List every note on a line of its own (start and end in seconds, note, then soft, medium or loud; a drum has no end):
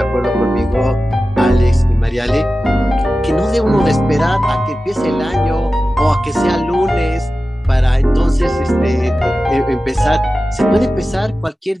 0.00 0.54 A#1 medium
0.00 0.22 G4 medium
0.00 0.22 C5 medium
0.24 0.70 G4 medium
0.24 0.70 A#4 medium
0.24 0.71 D5 medium
0.34 0.56 G3 medium
0.34 0.56 A#3 medium
0.34 0.56 D4 medium
0.34 0.56 F4 medium
0.58 0.71 E2 medium
0.72 1.08 A1 medium
0.72 1.46 G4 medium
0.72 1.35 C#5 medium
0.72 1.09 E5 medium
1.11 1.46 G1 medium
1.11 1.18 G5 medium
1.36 1.48 G3 medium
1.36 1.48 B3 medium
1.36 1.48 C#4 medium
1.36 1.48 F#4 medium
1.36 2.09 C#5 medium
1.36 2.09 E5 medium
1.36 2.10 A5 medium
1.49 2.09 E1 medium
2.14 muted upright bass stroke soft
2.26 2.62 G#1 medium
2.26 3.01 G4 medium
2.26 3.00 C5 medium
2.26 2.63 D#5 medium
2.63 3.00 G1 medium
2.63 2.86 G3 medium
2.63 2.87 A#3 soft
2.63 2.87 C4 medium
2.63 2.87 D#4 medium
2.63 2.91 F5 medium
2.91 3.04 G5 medium
3.03 3.76 C2 medium
3.03 3.29 G4 medium
3.03 3.77 A#4 medium
3.03 3.30 D5 medium
3.30 3.78 G4 medium
3.30 3.78 C5 medium
3.30 3.80 D#5 medium
3.66 4.16 D3 medium
3.66 4.16 G3 medium
3.66 4.16 A#3 medium
3.66 4.16 C4 medium
3.79 4.53 A1 medium
3.79 4.54 C5 medium
3.79 4.43 D#5 medium
3.79 4.16 G5 medium
4.19 4.32 B5 medium
4.33 4.43 B5 medium
4.43 5.17 D#5 medium
4.43 5.17 F#5 medium
4.43 5.16 C6 medium
4.56 5.30 G#1 medium
4.96 5.18 F#3 medium
4.96 5.18 A#3 medium
4.96 5.18 C4 medium
4.96 5.18 D#4 medium
5.33 5.93 G1 medium
5.33 6.08 A#4 medium
5.33 6.08 D5 medium
5.33 5.74 G5 medium
5.73 5.78 A#5 medium
5.96 6.09 F#1 medium
5.96 6.35 F5 medium
5.96 6.33 C6 loud
6.10 6.84 A#1 medium
6.35 6.48 G3 medium
6.35 6.48 A#3 medium
6.35 6.48 D4 medium
6.35 6.48 F4 medium
6.35 6.85 D5 medium
6.35 6.85 F5 medium
6.35 6.71 A#5 medium
6.74 6.88 G5 medium
6.87 7.61 A#1 medium
6.87 8.26 G#4 medium
6.87 8.26 D5 medium
6.87 8.25 F5 medium
7.64 8.38 F1 medium
8.03 8.26 G#3 medium
8.03 8.26 C4 medium
8.03 8.26 D4 medium
8.03 8.26 F4 medium
8.41 9.15 D#2 medium
8.41 8.67 F4 medium
8.41 9.16 G4 medium
8.41 8.75 C5 medium
8.68 8.80 G3 medium
8.68 8.80 A#3 medium
8.68 8.80 C4 medium
8.68 8.80 F4 medium
8.77 8.81 C5 medium
8.82 8.87 D5 medium
9.00 9.06 D5 medium
9.06 9.20 D#5 medium
9.18 9.78 A#1 medium
9.18 9.46 F5 medium
9.23 9.46 A#4 medium
9.23 9.46 C5 medium
9.45 9.95 A#4 medium
9.45 9.95 C5 medium
9.45 9.98 G5 medium
9.82 muted upright bass stroke soft
9.95 10.55 G#1 medium
9.95 10.23 G#5 medium
10.00 10.71 B4 medium
10.00 10.59 D#5 medium
10.24 10.37 F#5 medium
10.35 10.61 F5 medium
10.58 10.72 G3 medium
10.58 10.72 A3 medium
10.58 10.72 C4 medium
10.58 10.72 D#4 medium
10.58 11.09 D#5 medium
10.58 muted upright bass stroke soft
10.62 11.34 G4 medium
10.62 11.34 A4 medium
10.72 11.09 F1 medium
11.10 11.47 A1 medium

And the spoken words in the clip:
acuerdo conmigo, Alex y Mariale, que no de uno de esperar a que empiece el año o a que sea lunes para entonces este, e, e, empezar. Se puede empezar cualquier